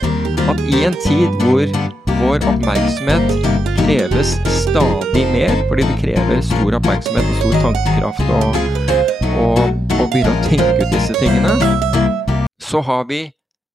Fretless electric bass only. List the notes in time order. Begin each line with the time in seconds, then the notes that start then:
0.02 D#2
1.05 G2
2.07 C2
3.08 G1
4.11 F1
5.13 F1
5.47 G1
5.81 A1
6.15 A#1
7.17 G#1
8.19 C#2
9.21 B1
10.23 A#1
11.26 C2
12.27 C2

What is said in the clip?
at i en tid hvor, vår oppmerksomhet kreves stadig mer, fordi det krever stor oppmerksomhet og stor tankekraft å, begynne å tenke ut disse tingene, så har vi,